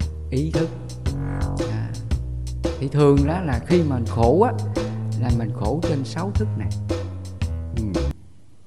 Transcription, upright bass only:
0, 0, Header, 1, 2, 480
1, 0, Start_track
1, 0, Tempo, 529568
1, 961, Time_signature, 4, 2, 24, 8
1, 7353, End_track
2, 0, Start_track
2, 0, Title_t, "Upright bass"
2, 0, Program_c, 0, 32
2, 5, Note_on_c, 0, 39, 76
2, 469, Note_off_c, 0, 39, 0
2, 484, Note_on_c, 0, 35, 85
2, 948, Note_off_c, 0, 35, 0
2, 963, Note_on_c, 0, 30, 86
2, 1427, Note_off_c, 0, 30, 0
2, 1439, Note_on_c, 0, 33, 87
2, 1906, Note_off_c, 0, 33, 0
2, 1914, Note_on_c, 0, 35, 79
2, 2383, Note_off_c, 0, 35, 0
2, 2397, Note_on_c, 0, 39, 88
2, 2865, Note_off_c, 0, 39, 0
2, 2876, Note_on_c, 0, 40, 87
2, 3344, Note_off_c, 0, 40, 0
2, 3352, Note_on_c, 0, 42, 90
2, 3822, Note_off_c, 0, 42, 0
2, 3834, Note_on_c, 0, 44, 79
2, 4303, Note_off_c, 0, 44, 0
2, 4319, Note_on_c, 0, 45, 95
2, 4786, Note_off_c, 0, 45, 0
2, 4798, Note_on_c, 0, 47, 80
2, 5266, Note_off_c, 0, 47, 0
2, 5286, Note_on_c, 0, 45, 89
2, 5750, Note_off_c, 0, 45, 0
2, 5758, Note_on_c, 0, 44, 78
2, 6226, Note_off_c, 0, 44, 0
2, 6246, Note_on_c, 0, 42, 80
2, 6710, Note_off_c, 0, 42, 0
2, 6724, Note_on_c, 0, 40, 80
2, 7189, Note_off_c, 0, 40, 0
2, 7202, Note_on_c, 0, 37, 83
2, 7353, Note_off_c, 0, 37, 0
2, 7353, End_track
0, 0, End_of_file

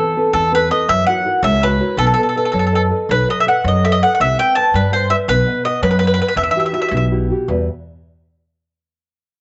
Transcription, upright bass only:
0, 0, Header, 1, 2, 480
1, 0, Start_track
1, 0, Key_signature, 1, "minor"
1, 0, Tempo, 365408
1, 1168, Time_signature, 6, 3, 24, 8
1, 8379, Tempo, 370142
1, 12306, End_track
2, 0, Start_track
2, 0, Title_t, "Upright bass"
2, 0, Program_c, 0, 32
2, 437, Note_on_c, 0, 40, 100
2, 906, Note_off_c, 0, 40, 0
2, 1162, Note_on_c, 0, 42, 106
2, 1323, Note_off_c, 0, 42, 0
2, 1872, Note_on_c, 0, 37, 122
2, 2345, Note_off_c, 0, 37, 0
2, 2591, Note_on_c, 0, 35, 106
2, 2757, Note_off_c, 0, 35, 0
2, 3324, Note_on_c, 0, 42, 94
2, 3806, Note_off_c, 0, 42, 0
2, 4060, Note_on_c, 0, 35, 92
2, 4226, Note_off_c, 0, 35, 0
2, 4786, Note_on_c, 0, 42, 108
2, 5262, Note_off_c, 0, 42, 0
2, 5518, Note_on_c, 0, 36, 110
2, 5682, Note_off_c, 0, 36, 0
2, 6225, Note_on_c, 0, 43, 105
2, 6692, Note_off_c, 0, 43, 0
2, 6938, Note_on_c, 0, 35, 110
2, 7101, Note_off_c, 0, 35, 0
2, 7651, Note_on_c, 0, 42, 124
2, 8119, Note_off_c, 0, 42, 0
2, 8358, Note_on_c, 0, 40, 100
2, 8523, Note_off_c, 0, 40, 0
2, 9070, Note_on_c, 0, 35, 104
2, 9556, Note_off_c, 0, 35, 0
2, 9810, Note_on_c, 0, 40, 96
2, 10051, Note_off_c, 0, 40, 0
2, 12306, End_track
0, 0, End_of_file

